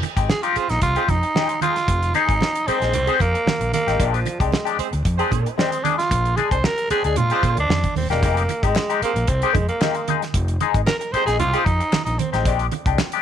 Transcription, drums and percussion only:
0.02 closed hi-hat medium
0.02 muted conga medium
0.17 kick loud
0.17 closed hi-hat medium
0.30 snare loud
0.30 high conga medium
0.43 closed hi-hat medium
0.56 closed hi-hat medium
0.69 snare soft
0.69 closed hi-hat soft
0.82 kick medium
0.82 closed hi-hat medium
0.82 muted conga soft
0.96 closed hi-hat soft
1.08 kick medium
1.08 closed hi-hat medium
1.08 muted conga medium
1.08 low conga medium
1.23 closed hi-hat soft
1.35 snare loud
1.35 high conga medium
1.49 closed hi-hat medium
1.61 closed hi-hat loud
1.61 high conga medium
1.76 snare soft
1.76 closed hi-hat soft
1.88 kick loud
1.88 closed hi-hat loud
2.03 closed hi-hat soft
2.14 closed hi-hat medium
2.14 muted conga medium
2.29 kick loud
2.29 closed hi-hat medium
2.41 snare loud
2.41 high conga medium
2.55 closed hi-hat medium
2.68 closed hi-hat medium
2.82 snare soft
2.82 closed hi-hat soft
2.93 closed hi-hat loud
2.93 muted conga soft
2.93 low conga medium
3.07 closed hi-hat soft
3.20 kick medium
3.20 closed hi-hat medium
3.20 muted conga medium
3.35 closed hi-hat soft
3.47 snare loud
3.47 high conga medium
3.61 closed hi-hat medium
3.73 closed hi-hat medium
3.73 high conga medium
3.88 snare soft
3.88 closed hi-hat soft
4.00 kick loud
4.00 closed hi-hat loud
4.14 closed hi-hat medium
4.26 closed hi-hat medium
4.26 muted conga medium
4.40 kick loud
4.40 closed hi-hat medium
4.52 snare loud
4.52 high conga medium
4.67 closed hi-hat medium
4.79 closed hi-hat medium
4.93 closed hi-hat soft
5.05 kick medium
5.05 closed hi-hat medium
5.19 closed hi-hat soft
5.31 kick medium
5.31 closed hi-hat medium
5.31 muted conga soft
5.31 low conga medium
5.46 closed hi-hat soft
5.58 snare loud
5.58 high conga medium
5.72 closed hi-hat medium
5.84 closed hi-hat medium
5.84 high conga medium
5.99 snare soft
5.99 closed hi-hat medium
6.11 kick loud
6.11 closed hi-hat loud
6.25 closed hi-hat medium
6.37 closed hi-hat medium
6.37 muted conga medium
6.51 kick medium
6.51 closed hi-hat medium
6.64 snare loud
6.64 high conga medium
6.78 closed hi-hat medium
6.90 closed hi-hat medium
7.04 closed hi-hat medium
7.16 closed hi-hat loud
7.16 muted conga soft
7.16 low conga medium
7.30 closed hi-hat medium
7.43 kick medium
7.43 closed hi-hat medium
7.43 muted conga medium
7.57 closed hi-hat soft
7.70 snare loud
7.70 high conga medium
7.83 kick medium
7.83 closed hi-hat medium
7.83 high conga medium
7.96 open hi-hat loud
7.96 high conga medium
8.11 snare soft
8.11 closed hi-hat soft
8.23 kick loud
8.23 closed hi-hat medium
8.37 closed hi-hat soft
8.49 closed hi-hat medium
8.49 muted conga medium
8.63 kick loud
8.63 closed hi-hat medium
8.76 snare loud
8.76 clap loud
8.76 high conga medium
8.90 closed hi-hat medium
9.02 closed hi-hat medium
9.16 closed hi-hat medium
9.27 kick loud
9.27 closed hi-hat medium
9.42 closed hi-hat soft
9.55 kick loud
9.55 closed hi-hat medium
9.55 muted conga medium
9.55 low conga medium
9.69 closed hi-hat medium
9.82 snare loud
9.82 clap loud
9.82 high conga medium
9.95 closed hi-hat medium
10.08 closed hi-hat medium
10.08 high conga medium
10.22 snare soft
10.22 closed hi-hat soft
10.34 kick loud
10.34 closed hi-hat loud
10.48 closed hi-hat medium
10.61 closed hi-hat medium
10.61 muted conga medium
10.74 kick loud
10.74 closed hi-hat medium
10.87 snare loud
10.87 clap loud
10.87 high conga medium
11.01 closed hi-hat medium
11.14 closed hi-hat medium
11.28 snare soft
11.28 closed hi-hat medium
11.39 closed hi-hat medium
11.39 low conga medium
11.54 closed hi-hat soft
11.66 kick loud
11.66 closed hi-hat medium
11.66 muted conga medium
11.81 closed hi-hat medium
11.93 snare loud
11.93 clap loud
11.93 high conga medium
12.06 closed hi-hat medium
12.19 closed hi-hat loud
12.19 high conga medium
12.33 snare soft
12.33 closed hi-hat soft
12.45 kick loud
12.45 closed hi-hat medium
12.59 closed hi-hat soft
12.72 closed hi-hat medium
12.72 muted conga medium
12.86 kick loud
12.86 closed hi-hat medium
12.98 snare loud
12.98 clap loud
12.98 high conga medium
13.12 closed hi-hat medium

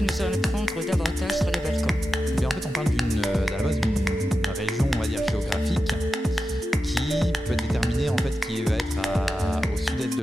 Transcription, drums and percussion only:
0.09 finger snap loud
0.09 kick medium
0.09 shaker loud
0.20 shaker medium
0.33 shaker medium
0.44 finger snap medium
0.44 kick loud
0.44 shaker loud
0.57 shaker medium
0.68 finger snap medium
0.68 shaker loud
0.81 shaker medium
0.93 kick loud
0.93 shaker medium
1.06 finger snap medium
1.06 shaker medium
1.17 shaker loud
1.30 finger snap medium
1.30 shaker loud
1.41 kick loud
1.41 mid tom medium
1.41 shaker medium
1.54 finger snap medium
1.54 shaker medium
1.65 shaker medium
1.78 shaker medium
1.89 finger snap medium
1.89 kick loud
1.89 shaker medium
2.02 shaker medium
2.14 finger snap medium
2.14 shaker medium
2.27 shaker medium
2.38 kick loud
2.38 shaker loud
2.51 finger snap medium
2.51 shaker medium
2.62 shaker medium
2.75 finger snap medium
2.75 shaker medium
2.86 kick loud
2.86 shaker medium
2.99 finger snap medium
2.99 shaker medium
3.10 shaker medium
3.24 finger snap medium
3.24 shaker medium
3.34 kick loud
3.34 mid tom medium
3.34 shaker medium
3.48 finger snap medium
3.48 shaker medium
3.59 mid tom medium
3.59 shaker medium
3.72 shaker medium
3.83 finger snap medium
3.83 kick loud
3.83 shaker medium
3.96 kick medium
3.96 shaker medium
4.07 finger snap medium
4.07 shaker medium
4.20 shaker medium
4.31 kick loud
4.31 shaker medium
4.44 finger snap medium
4.44 shaker medium
4.55 shaker medium
4.69 finger snap medium
4.69 shaker medium
4.80 kick loud
4.80 shaker medium
4.93 finger snap medium
4.93 shaker medium
5.04 shaker medium
5.17 shaker medium
5.28 finger snap medium
5.28 kick loud
5.28 mid tom medium
5.28 shaker medium
5.41 shaker medium
5.52 finger snap medium
5.52 shaker medium
5.65 shaker medium
5.76 kick loud
5.76 shaker medium
5.89 finger snap medium
5.89 shaker medium
6.01 shaker medium
6.14 finger snap medium
6.14 shaker medium
6.25 kick loud
6.25 shaker medium
6.38 finger snap medium
6.38 shaker soft
6.49 shaker medium
6.62 shaker medium
6.73 finger snap medium
6.73 kick loud
6.73 shaker medium
6.86 shaker medium
6.97 finger snap medium
6.97 shaker medium
7.10 shaker medium
7.21 kick loud
7.21 mid tom medium
7.21 shaker soft
7.35 finger snap medium
7.35 shaker medium
7.46 mid tom medium
7.46 shaker soft
7.59 finger snap medium
7.59 shaker medium
7.70 kick loud
7.70 shaker soft
7.83 finger snap medium
7.83 kick medium
7.83 shaker medium
7.94 shaker soft
8.07 shaker soft
8.18 finger snap medium
8.18 kick loud
8.18 shaker medium
8.32 shaker soft
8.42 finger snap medium
8.42 shaker medium
8.56 shaker medium
8.67 kick loud
8.67 shaker medium
8.80 finger snap medium
8.80 shaker medium
8.91 shaker medium
9.04 finger snap medium
9.04 shaker medium
9.15 kick loud
9.15 mid tom medium
9.15 shaker soft
9.28 finger snap medium
9.28 shaker medium
9.39 mid tom medium
9.39 shaker medium
9.52 shaker medium
9.63 finger snap medium
9.63 kick loud
9.63 shaker medium
9.77 shaker medium
9.88 finger snap loud
9.88 shaker medium
10.01 shaker medium
10.12 shaker medium

